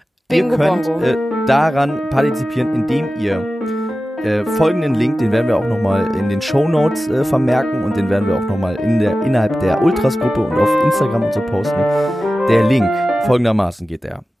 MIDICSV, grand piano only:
0, 0, Header, 1, 2, 480
1, 0, Start_track
1, 0, Tempo, 287219
1, 510, Time_signature, 4, 2, 24, 8
1, 22269, End_track
2, 0, Start_track
2, 0, Title_t, "Grand piano"
2, 0, Program_c, 0, 0
2, 500, Note_on_c, 0, 51, 62
2, 502, Note_on_c, 0, 63, 64
2, 897, Note_off_c, 0, 51, 0
2, 898, Note_off_c, 0, 63, 0
2, 981, Note_on_c, 0, 58, 57
2, 981, Note_on_c, 0, 70, 55
2, 1181, Note_off_c, 0, 58, 0
2, 1181, Note_off_c, 0, 70, 0
2, 1220, Note_on_c, 0, 63, 72
2, 1220, Note_on_c, 0, 75, 68
2, 1617, Note_off_c, 0, 63, 0
2, 1617, Note_off_c, 0, 75, 0
2, 1697, Note_on_c, 0, 58, 64
2, 1702, Note_on_c, 0, 70, 67
2, 2094, Note_off_c, 0, 58, 0
2, 2098, Note_off_c, 0, 70, 0
2, 2185, Note_on_c, 0, 57, 68
2, 2189, Note_on_c, 0, 69, 72
2, 2579, Note_off_c, 0, 57, 0
2, 2581, Note_off_c, 0, 69, 0
2, 2661, Note_on_c, 0, 60, 63
2, 2661, Note_on_c, 0, 72, 63
2, 3056, Note_off_c, 0, 60, 0
2, 3057, Note_off_c, 0, 72, 0
2, 3150, Note_on_c, 0, 63, 68
2, 3158, Note_on_c, 0, 75, 65
2, 3541, Note_off_c, 0, 63, 0
2, 3546, Note_off_c, 0, 75, 0
2, 3621, Note_on_c, 0, 57, 69
2, 3624, Note_on_c, 0, 69, 66
2, 3820, Note_off_c, 0, 57, 0
2, 3822, Note_off_c, 0, 69, 0
2, 3859, Note_on_c, 0, 63, 68
2, 3865, Note_on_c, 0, 75, 67
2, 4255, Note_off_c, 0, 63, 0
2, 4258, Note_off_c, 0, 75, 0
2, 4344, Note_on_c, 0, 51, 62
2, 4348, Note_on_c, 0, 63, 71
2, 4738, Note_off_c, 0, 51, 0
2, 4740, Note_off_c, 0, 63, 0
2, 4827, Note_on_c, 0, 58, 63
2, 4836, Note_on_c, 0, 70, 59
2, 5022, Note_off_c, 0, 58, 0
2, 5028, Note_off_c, 0, 70, 0
2, 5061, Note_on_c, 0, 63, 68
2, 5062, Note_on_c, 0, 75, 67
2, 5456, Note_off_c, 0, 63, 0
2, 5456, Note_off_c, 0, 75, 0
2, 5529, Note_on_c, 0, 58, 67
2, 5533, Note_on_c, 0, 70, 66
2, 5928, Note_off_c, 0, 58, 0
2, 5931, Note_off_c, 0, 70, 0
2, 6027, Note_on_c, 0, 57, 66
2, 6032, Note_on_c, 0, 69, 73
2, 6419, Note_off_c, 0, 57, 0
2, 6422, Note_off_c, 0, 69, 0
2, 6494, Note_on_c, 0, 60, 58
2, 6499, Note_on_c, 0, 72, 67
2, 6892, Note_off_c, 0, 60, 0
2, 6894, Note_off_c, 0, 72, 0
2, 6976, Note_on_c, 0, 63, 76
2, 6985, Note_on_c, 0, 75, 70
2, 7373, Note_off_c, 0, 63, 0
2, 7378, Note_off_c, 0, 75, 0
2, 7457, Note_on_c, 0, 57, 73
2, 7465, Note_on_c, 0, 69, 67
2, 7656, Note_off_c, 0, 57, 0
2, 7661, Note_off_c, 0, 69, 0
2, 7698, Note_on_c, 0, 63, 63
2, 7710, Note_on_c, 0, 75, 65
2, 8094, Note_off_c, 0, 63, 0
2, 8101, Note_off_c, 0, 75, 0
2, 8184, Note_on_c, 0, 63, 65
2, 8185, Note_on_c, 0, 51, 65
2, 8578, Note_off_c, 0, 51, 0
2, 8578, Note_off_c, 0, 63, 0
2, 8661, Note_on_c, 0, 58, 58
2, 8673, Note_on_c, 0, 70, 60
2, 8859, Note_off_c, 0, 58, 0
2, 8866, Note_off_c, 0, 70, 0
2, 8897, Note_on_c, 0, 75, 68
2, 8898, Note_on_c, 0, 63, 68
2, 9294, Note_off_c, 0, 63, 0
2, 9294, Note_off_c, 0, 75, 0
2, 9380, Note_on_c, 0, 58, 61
2, 9385, Note_on_c, 0, 70, 66
2, 9775, Note_off_c, 0, 58, 0
2, 9778, Note_off_c, 0, 70, 0
2, 9865, Note_on_c, 0, 57, 67
2, 9874, Note_on_c, 0, 69, 70
2, 10258, Note_off_c, 0, 57, 0
2, 10264, Note_off_c, 0, 69, 0
2, 10349, Note_on_c, 0, 60, 66
2, 10357, Note_on_c, 0, 72, 62
2, 10740, Note_off_c, 0, 60, 0
2, 10746, Note_off_c, 0, 72, 0
2, 10828, Note_on_c, 0, 75, 66
2, 10829, Note_on_c, 0, 63, 65
2, 11220, Note_off_c, 0, 75, 0
2, 11221, Note_off_c, 0, 63, 0
2, 11302, Note_on_c, 0, 57, 71
2, 11308, Note_on_c, 0, 69, 72
2, 11500, Note_off_c, 0, 57, 0
2, 11503, Note_off_c, 0, 69, 0
2, 11543, Note_on_c, 0, 63, 75
2, 11546, Note_on_c, 0, 75, 70
2, 11937, Note_off_c, 0, 63, 0
2, 11939, Note_off_c, 0, 75, 0
2, 12024, Note_on_c, 0, 51, 66
2, 12029, Note_on_c, 0, 63, 67
2, 12419, Note_off_c, 0, 51, 0
2, 12421, Note_off_c, 0, 63, 0
2, 12494, Note_on_c, 0, 58, 57
2, 12501, Note_on_c, 0, 70, 66
2, 12695, Note_off_c, 0, 58, 0
2, 12700, Note_off_c, 0, 70, 0
2, 12738, Note_on_c, 0, 63, 78
2, 12745, Note_on_c, 0, 75, 65
2, 13135, Note_off_c, 0, 63, 0
2, 13139, Note_off_c, 0, 75, 0
2, 13212, Note_on_c, 0, 58, 65
2, 13220, Note_on_c, 0, 70, 65
2, 13611, Note_off_c, 0, 58, 0
2, 13616, Note_off_c, 0, 70, 0
2, 13714, Note_on_c, 0, 57, 64
2, 13719, Note_on_c, 0, 69, 76
2, 14104, Note_off_c, 0, 57, 0
2, 14107, Note_off_c, 0, 69, 0
2, 14181, Note_on_c, 0, 60, 63
2, 14185, Note_on_c, 0, 72, 62
2, 14577, Note_off_c, 0, 60, 0
2, 14579, Note_off_c, 0, 72, 0
2, 14661, Note_on_c, 0, 63, 68
2, 14666, Note_on_c, 0, 75, 73
2, 15057, Note_off_c, 0, 63, 0
2, 15060, Note_off_c, 0, 75, 0
2, 15141, Note_on_c, 0, 57, 68
2, 15152, Note_on_c, 0, 69, 64
2, 15340, Note_off_c, 0, 57, 0
2, 15347, Note_off_c, 0, 69, 0
2, 15383, Note_on_c, 0, 63, 62
2, 15390, Note_on_c, 0, 75, 65
2, 15778, Note_off_c, 0, 63, 0
2, 15782, Note_off_c, 0, 75, 0
2, 15866, Note_on_c, 0, 50, 66
2, 15875, Note_on_c, 0, 62, 68
2, 16260, Note_off_c, 0, 50, 0
2, 16265, Note_off_c, 0, 62, 0
2, 16351, Note_on_c, 0, 53, 68
2, 16359, Note_on_c, 0, 65, 56
2, 16546, Note_off_c, 0, 53, 0
2, 16551, Note_off_c, 0, 65, 0
2, 16585, Note_on_c, 0, 57, 72
2, 16586, Note_on_c, 0, 69, 80
2, 16979, Note_off_c, 0, 57, 0
2, 16980, Note_off_c, 0, 69, 0
2, 17062, Note_on_c, 0, 62, 72
2, 17066, Note_on_c, 0, 74, 70
2, 17458, Note_off_c, 0, 62, 0
2, 17460, Note_off_c, 0, 74, 0
2, 17553, Note_on_c, 0, 51, 70
2, 17562, Note_on_c, 0, 63, 68
2, 17944, Note_off_c, 0, 51, 0
2, 17949, Note_off_c, 0, 63, 0
2, 18031, Note_on_c, 0, 60, 67
2, 18036, Note_on_c, 0, 72, 71
2, 18226, Note_off_c, 0, 60, 0
2, 18229, Note_off_c, 0, 72, 0
2, 18269, Note_on_c, 0, 55, 65
2, 18269, Note_on_c, 0, 67, 70
2, 18661, Note_off_c, 0, 55, 0
2, 18661, Note_off_c, 0, 67, 0
2, 18741, Note_on_c, 0, 62, 56
2, 18746, Note_on_c, 0, 74, 67
2, 18940, Note_off_c, 0, 62, 0
2, 18943, Note_off_c, 0, 74, 0
2, 18982, Note_on_c, 0, 58, 68
2, 18986, Note_on_c, 0, 70, 67
2, 19377, Note_off_c, 0, 58, 0
2, 19380, Note_off_c, 0, 70, 0
2, 19459, Note_on_c, 0, 50, 81
2, 19465, Note_on_c, 0, 62, 82
2, 19659, Note_off_c, 0, 50, 0
2, 19662, Note_off_c, 0, 62, 0
2, 19686, Note_on_c, 0, 50, 76
2, 19698, Note_on_c, 0, 62, 68
2, 20088, Note_off_c, 0, 50, 0
2, 20095, Note_off_c, 0, 62, 0
2, 20174, Note_on_c, 0, 53, 63
2, 20181, Note_on_c, 0, 65, 61
2, 20376, Note_off_c, 0, 53, 0
2, 20380, Note_off_c, 0, 65, 0
2, 20407, Note_on_c, 0, 55, 76
2, 20414, Note_on_c, 0, 67, 74
2, 20809, Note_off_c, 0, 55, 0
2, 20812, Note_off_c, 0, 67, 0
2, 20904, Note_on_c, 0, 62, 67
2, 20913, Note_on_c, 0, 74, 68
2, 21298, Note_off_c, 0, 62, 0
2, 21303, Note_off_c, 0, 74, 0
2, 21392, Note_on_c, 0, 65, 69
2, 21394, Note_on_c, 0, 53, 68
2, 21783, Note_off_c, 0, 65, 0
2, 21784, Note_off_c, 0, 53, 0
2, 21870, Note_on_c, 0, 62, 67
2, 21873, Note_on_c, 0, 74, 74
2, 22065, Note_off_c, 0, 62, 0
2, 22067, Note_off_c, 0, 74, 0
2, 22112, Note_on_c, 0, 56, 57
2, 22119, Note_on_c, 0, 68, 63
2, 22269, Note_off_c, 0, 56, 0
2, 22269, Note_off_c, 0, 68, 0
2, 22269, End_track
0, 0, End_of_file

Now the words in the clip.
Bingo ihr könnt äh, daran partizipieren, indem ihr äh, folgenden Link, den werden wir auch nochmal in den Show Notes äh, vermerken und den werden wir auch nochmal in der, innerhalb der Ultras-Gruppe und auf Instagram und so posten. Der Link folgendermaßen geht der